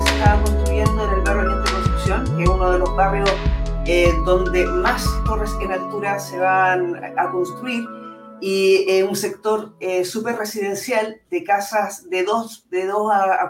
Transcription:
0.00 0.22 C#2 loud
0.00 2.43 B3 medium
0.00 0.84 C#4 medium
0.00 0.84 E4 medium
0.00 0.84 G#4 medium
0.00 2.43 B4 medium
0.00 4.02 C#5 medium
0.00 0.84 E5 medium
0.06 clap loud
0.06 closed hi-hat medium
0.26 0.83 C#2 loud
0.26 kick loud
0.46 closed hi-hat medium
0.66 closed hi-hat medium
0.85 1.82 A1 loud
0.85 2.44 A3 medium
0.85 2.44 E4 medium
0.85 2.44 A4 medium
0.85 2.44 C#5 medium
0.85 1.23 C#6 loud
0.85 kick loud
0.85 closed hi-hat medium
1.26 1.45 F#6 medium
1.26 closed hi-hat medium
1.46 1.65 E6 medium
1.66 2.42 E6 medium
1.66 clap loud
1.66 closed hi-hat medium
1.86 2.05 A1 loud
1.86 kick loud
2.06 2.27 A1 loud
2.06 kick medium
2.06 closed hi-hat medium
2.26 2.45 E3 loud
2.26 closed hi-hat medium
2.46 3.42 E1 loud
2.46 4.04 E3 medium
2.46 4.04 G#3 medium
2.46 7.22 C#4 medium
2.46 4.04 E4 medium
2.46 4.04 G#4 medium
2.46 7.22 E5 medium
2.46 2.84 C#6 loud
2.46 kick loud
2.46 closed hi-hat medium
2.86 3.24 B5 medium
2.86 closed hi-hat medium
3.26 clap loud
3.26 closed hi-hat medium
3.46 4.03 E1 loud
3.46 kick loud
3.66 closed hi-hat medium
3.86 closed hi-hat medium
4.05 5.02 F#1 loud
4.05 5.64 F#3 medium
4.05 5.65 A3 medium
4.05 5.65 F#4 medium
4.05 5.64 A4 medium
4.05 5.64 E5 medium
4.05 4.43 C#6 loud
4.05 kick loud
4.05 closed hi-hat medium
4.46 4.65 F#6 medium
4.46 closed hi-hat medium
4.66 4.85 E6 medium
4.66 open hi-hat soft
4.85 5.05 D#6 medium
4.85 clap loud
4.85 closed hi-hat medium
5.06 5.25 F#1 loud
5.06 5.25 C#6 medium
5.06 kick loud
5.26 5.64 F#1 loud
5.26 5.45 D#6 medium
5.26 kick medium
5.26 closed hi-hat medium
5.46 5.65 C#6 medium
5.46 closed hi-hat medium
5.66 7.24 C#3 medium
5.66 8.83 B3 medium
5.66 7.24 E4 medium
5.66 8.83 B4 medium
5.66 7.24 C#5 medium
5.66 6.04 C#6 medium
6.06 6.43 B5 medium
7.25 8.84 A3 medium
7.25 10.43 E4 medium
7.25 8.84 A4 medium
7.25 10.43 C#5 medium
7.25 7.63 C#6 loud
7.66 7.85 F#6 medium
7.86 8.05 E6 medium
8.06 8.82 E6 medium
8.86 10.44 E3 medium
8.86 10.44 G#3 medium
8.86 10.44 E4 medium
8.86 10.44 G#4 medium
8.86 9.24 C#6 loud
9.26 9.63 B5 medium
10.45 12.04 F#3 medium
10.45 12.04 A3 medium
10.45 12.04 F#4 medium
10.45 12.04 A4 medium
10.45 12.04 E5 medium
10.45 10.83 C#6 loud
10.87 11.05 F#6 medium
11.06 11.25 E6 medium
11.25 11.45 D#6 medium
11.46 11.65 C#6 medium
11.66 11.85 D#6 medium
11.86 12.05 C#6 medium

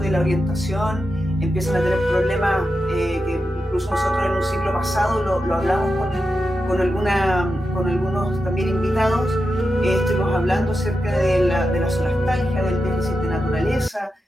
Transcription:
0.00 1.58 B1 medium
0.00 1.59 F#2 medium
0.00 1.60 D#3 medium
0.00 1.60 G#3 medium
0.00 1.61 C4 medium
0.00 1.62 F#5 medium
1.59 13.88 B1 medium
1.59 13.88 F#2 medium
1.59 13.88 B2 medium
1.59 13.88 F#5 medium
1.64 2.38 B4 loud
1.97 13.88 A3 medium
2.37 3.15 A4 medium
2.61 13.88 F#5 medium
2.74 13.88 D3 medium
3.13 3.61 G4 medium
3.61 5.07 A4 medium
3.92 9.91 C#4 medium
5.60 6.07 G4 loud
6.11 7.07 F#4 loud
7.60 8.63 F#4 medium
8.61 9.62 A4 loud
9.60 10.60 B4 loud
11.10 11.62 C#5 loud
11.60 12.61 B4 medium
12.59 13.62 A4 medium
13.60 13.88 B4 loud

